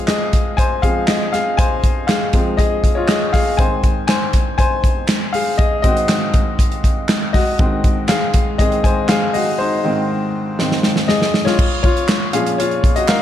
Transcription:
Already playing: F3 G#3 C4 G#4 F5
0.07 G#4 D#5, snare, clap, closed hi-hat
0.33 kick, closed hi-hat
0.57 C5 G#5, kick, closed hi-hat
0.82 F3 G#3 C4 G#4 F5, kick, closed hi-hat
1.07 G#4 D#5, snare, clap, closed hi-hat
1.33 G#4 F5, snare, closed hi-hat
1.57 C5 G#5, kick, closed hi-hat
1.84 kick, closed hi-hat
2.07 G#4 F5, snare, clap, closed hi-hat
2.33 F3 G#3 C4, kick, closed hi-hat
2.57 G#4 D#5, kick, closed hi-hat
2.84 kick, closed hi-hat
2.95 F4 C#5
3.08 G#4 D#5, snare, clap, closed hi-hat
3.33 G#4 F5, kick, snare, open hi-hat
3.57 G#2 D#3 C4 C5 G#5, kick, closed hi-hat
3.84 kick, closed hi-hat
4.07 C5 G#5, snare, clap, closed hi-hat
4.33 kick, closed hi-hat
4.58 C5 G#5, kick, closed hi-hat
4.84 kick, closed hi-hat
5.08 snare, clap, closed hi-hat
5.33 G#4 F5, open hi-hat
5.58 G#4 D#5, kick, closed hi-hat
5.82 G#2 D#3 C4 F#4 D#5, kick, closed hi-hat
5.97 closed hi-hat
6.09 snare, clap, closed hi-hat
6.34 kick, closed hi-hat
6.59 kick, closed hi-hat
6.72 closed hi-hat
6.84 kick, closed hi-hat
7.09 snare, clap, closed hi-hat
7.33 F#4 D#5, kick, snare, open hi-hat
7.59 G#2 D#3 C4, kick, closed hi-hat
7.84 kick, closed hi-hat
8.08 G#4 F5, snare, clap, closed hi-hat
8.34 kick, closed hi-hat
8.58 G#2 D#3 C4 G#4 D#5, kick, closed hi-hat
8.72 closed hi-hat
8.84 C5 G#5, kick, closed hi-hat
9.09 G#4 F5, snare, clap, closed hi-hat
9.33 F#4 D#5, open hi-hat
9.59 D#4 C5
9.84 G#2 D#3 C4
10.59 G#2 D#3 C4, snare
10.71 snare
10.83 snare
10.96 snare
11.08 G#4 D#5, snare
11.22 snare
11.34 snare
11.45 F4 C#5, snare
11.59 kick, crash
11.83 F4 C#5, kick, closed hi-hat
11.97 closed hi-hat
12.09 snare, clap
12.33 A#2 F3 C#4 G#4 F5, closed hi-hat
12.46 closed hi-hat
12.58 F4 C#5, closed hi-hat
12.71 closed hi-hat
12.84 kick, closed hi-hat
12.96 F#4 D#5, closed hi-hat
13.08 A#4 F5, snare, clap

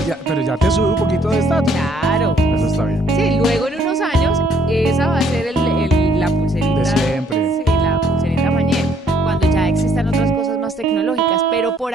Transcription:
Already playing: C#4
0.26 D#4, closed hi-hat
0.61 F#1 E4, kick, closed hi-hat
0.97 E1, closed hi-hat
1.32 C#4, closed hi-hat
1.68 snare, closed hi-hat
2.02 G1 E4, closed hi-hat
2.37 G#1 D#4, kick, closed hi-hat
2.73 closed hi-hat
3.09 C#4, closed hi-hat
3.44 snare, closed hi-hat
3.79 D#4, closed hi-hat
4.14 F#1 E4, kick, closed hi-hat
4.50 E1, closed hi-hat
4.85 C#4, closed hi-hat
5.21 snare, closed hi-hat
5.56 D#2 E4, closed hi-hat
5.91 G#1 D#4, kick, closed hi-hat
6.26 closed hi-hat
6.61 C#4, closed hi-hat
6.96 snare, closed hi-hat
7.32 D#4, closed hi-hat
7.67 F#1 E4, kick, closed hi-hat
8.02 E1, closed hi-hat
8.37 C#4, closed hi-hat
8.72 snare, closed hi-hat
9.07 F#1 E4, closed hi-hat
9.42 G#1 D#4, kick, closed hi-hat
9.78 closed hi-hat
10.13 C#4, closed hi-hat
10.84 D#4
11.18 E4

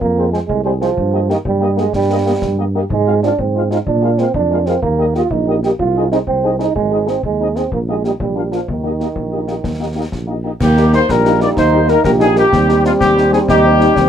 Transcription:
0.01 F2 A#3, concert bass drum
0.17 G#3 C4 G#4 C5
0.32 G#3 C4 G#4 C5, snare
0.48 C2 G#3, concert bass drum
0.63 G3 G#3 C4 G#4 C5
0.80 F3 G#3 C4 G#4 C5, snare
0.98 G2, concert bass drum
1.13 A#3 G4 D#5
1.29 D#3 A#3 G4 D#5, snare
1.45 G2 G3, concert bass drum
1.60 A#3 G4 D#5
1.77 G#3 A#3 G4 D#5, snare
1.93 G2 G3, concert bass drum, snare
2.10 A#3 G4 D#5
2.25 A#3 G4 D#5
2.42 G2, concert bass drum, snare
2.57 A#3 G4 D#5
2.74 A#3 G4 D#5
2.90 G#2 G#3, concert bass drum
3.06 G#3 C4 F4 F5
3.23 G#3 C4 D4 F4 F5, snare
3.38 G#2 C4, concert bass drum
3.55 G#3 C4 F4 F5
3.71 G#3 C4 D#4 F4 F5, snare
3.87 A#2 D4, concert bass drum
4.02 G#3 A#3 F4 F5
4.18 G#3 A#3 C4 F4 F5, snare
4.34 F2 D4, concert bass drum
4.51 G#3 A#3 F4 F5
4.66 G#3 A#3 C4 F4 F5, snare
4.82 D#2 A#3, concert bass drum
4.98 G3 A#3 G4 D#5
5.15 G3 A#3 F4 G4 D#5, snare
5.31 A#1 D#4, concert bass drum
5.48 G3 A#3 G4 D#5
5.63 G3 A#3 G4 D#5, snare
5.79 C2 F4, concert bass drum
5.95 C4 D#4 G#4 D#5
6.11 C4 D#4 G#4 D#5, snare
6.27 C2 C4, concert bass drum
6.44 C4 D#4 G#4 D#5
6.59 C4 D#4 G#4 D#5, snare
6.76 G#1 G#3, concert bass drum
6.91 C4 D#4 G#4 D#5
7.07 C4 D#4 G#4 D#5, snare
7.23 D#2 G#3, concert bass drum
7.40 C4 D#4 G#4 D#5
7.56 C4 D#4 G#4 D#5, snare
7.72 A#1 A#3, concert bass drum
7.88 G#3 A#3 D#4 G4 D#5
8.04 G3 A#3 D#4 G4 D#5, snare
8.20 A#1 G3, concert bass drum
8.36 A#3 D4 F4 F5
8.52 F3 A#3 D4 F4 F5, snare
8.68 D#2 D#3, concert bass drum
8.84 A#3 D#4 G4 D#5
9.00 A#3 D#4 G4 D#5, snare
9.16 A#1, concert bass drum
9.32 A#3 D#4 G4 D#5
9.48 A#3 D#4 G4 D#5, snare
9.64 D#2, concert bass drum, snare
9.80 A#3 D#4 G4 D#5
9.96 A#3 D#4 G4 D#5
10.12 A#1, concert bass drum, snare
10.27 A#3 D#4 G4 D#5
10.44 A#3 D#4 G4 D#5
10.60 D#2 A#3 D#4 G4, concert bass drum, snare, crash
10.77 G3 A#3 D#4, snare
10.93 G3 A#3 D#4 C5, snare
11.08 A#1 G3 A#4, concert bass drum, snare
11.25 G3 A#3 D#4, snare
11.41 G3 A#3 D#4 D5, snare
11.57 D#2 D#4 C5, concert bass drum, snare
11.73 G3 A#3 D#4
11.88 G3 A#3 D#4 A#4, snare
12.03 A#1 G4 A#4, concert bass drum, snare
12.19 G3 A#3 D#4 G#4, snare
12.35 G3 A#3 D#4 G4, snare
12.52 D#2 G3 C4, concert bass drum, snare
12.68 G3 C4 D#4, snare
12.84 G3 C4 D#4 F4, snare
12.98 D#2 G4, concert bass drum, snare
13.16 G3 C4 D#4, snare
13.31 G3 C4 D#4 G#4, snare
13.47 D#2 D#4 G4, concert bass drum, snare
13.64 G3 C4 D#4
13.80 G3 C4 D#4, snare
13.96 D#2 C4, concert bass drum, snare

